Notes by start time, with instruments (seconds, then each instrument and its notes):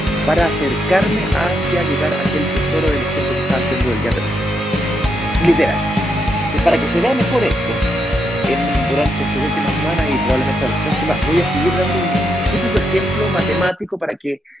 Already playing: lead electric guitar G#4 C5
0.06 picked electric bass G#1, overdriven electric guitar G#2 D#3 G#3, kick, crash
0.24 lead electric guitar G#4 C5
0.38 picked electric bass G#1, overdriven electric guitar G#2 D#3 G#3, lead electric guitar D#4 G#4, kick, crash
0.69 picked electric bass G#1, crash
1.01 picked electric bass G#1, overdriven electric guitar G#2 D#3 G#3, snare, crash
1.32 picked electric bass F#1, overdriven electric guitar F#2 C#3 F#3, lead electric guitar F#4 C#5, kick, crash
1.62 picked electric bass F#1, overdriven electric guitar F#2 C#3 F#3, crash
1.94 crash
2.12 lead electric guitar G#4 C#5
2.25 picked electric bass F#1, overdriven electric guitar F#2 C#3 F#3, lead electric guitar F#4 C#5, snare, crash
2.56 picked electric bass F#1, overdriven electric guitar F#2 C#3 F#3, kick, crash
2.87 picked electric bass F#1, overdriven electric guitar F#2 C#3 F#3, kick, crash
3.18 picked electric bass F#1, crash
3.50 picked electric bass F#1, overdriven electric guitar F#2 C#3 F#3, snare, crash
3.80 picked electric bass G1, overdriven electric guitar F#2 C#3 F#3, kick, crash
4.11 picked electric bass G#1, overdriven electric guitar G#2 D#3 G#3, lead electric guitar G#4 C5, kick, crash
4.43 crash
4.73 picked electric bass G#1, overdriven electric guitar G#2 D#3 G#3, snare, crash
5.04 picked electric bass G#1, overdriven electric guitar G#2 D#3 G#3, lead electric guitar D#5 G#5, kick, crash
5.35 picked electric bass G#1, overdriven electric guitar G#2 D#3 G#3, kick, crash
5.66 picked electric bass G#1, crash
5.97 picked electric bass G#1, overdriven electric guitar G#2 D#3 G#3, snare, crash
6.28 picked electric bass G#1, overdriven electric guitar G#2 D#3 G#3, kick, crash
6.58 picked electric bass A#1, overdriven electric guitar A#2 F3 A#3, lead electric guitar A#4 C#5, kick, crash
6.89 lead electric guitar A#4 C#5, crash
7.20 picked electric bass A#1, overdriven electric guitar A#2 F3 A#3, snare, crash
7.51 picked electric bass A#1, overdriven electric guitar A#2 F3 A#3, kick, crash
7.82 picked electric bass A#1, overdriven electric guitar A#2 F3 A#3, kick, crash
8.13 picked electric bass A#1, kick, crash
8.43 picked electric bass A#1, overdriven electric guitar A#2 F3 A#3, lead electric guitar C#5 F5, snare, crash
8.75 picked electric bass D#2, overdriven electric guitar A#2 F3 A#3, kick, crash
8.91 lead electric guitar C#5 F5
9.06 picked electric bass G#1, overdriven electric guitar G#2 D#3 G#3, lead electric guitar D#5 G#5, kick, crash
9.36 crash
9.67 picked electric bass G#1, overdriven electric guitar G#2 D#3 G#3, lead electric guitar D#5 G#5, snare, crash
9.99 picked electric bass G#1, overdriven electric guitar G#2 D#3 G#3, kick, crash
10.12 lead electric guitar F5 A#5
10.29 picked electric bass G#1, overdriven electric guitar G#2 D#3 G#3, lead electric guitar D#5 G#5, kick, crash
10.61 picked electric bass G#1, crash
10.75 lead electric guitar D#5 G#5
10.91 picked electric bass G#1, overdriven electric guitar G#2 D#3 G#3, lead electric guitar C#5 G#5, snare, crash
11.22 picked electric bass F#1, overdriven electric guitar F#2 C#3 F#3, kick, crash
11.37 lead electric guitar C#5 F#5
11.53 picked electric bass F#1, overdriven electric guitar F#2 C#3 F#3, crash
11.80 lead electric guitar C5 F5
11.84 crash
11.98 lead electric guitar C#5 F5
12.14 picked electric bass F#1, overdriven electric guitar F#2 C#3 F#3, snare, crash
12.46 picked electric bass F#1, overdriven electric guitar F#2 C#3 F#3, lead electric guitar F#4 C#5, kick, crash
12.76 picked electric bass F#1, overdriven electric guitar F#2 C#3 F#3, kick, crash
13.08 picked electric bass F#1, crash
13.38 picked electric bass F#1, overdriven electric guitar F#2 C#3 F#3, snare, crash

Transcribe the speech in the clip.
para acercarme hacia llegar a aquel tesoro del ejemplo que estaba haciendo el yate recién. Literal. Entonces, para que se vea mejor esto, durante esta última semana y probablemente las próximas, voy a seguir dando un, típico ejemplo matemático para que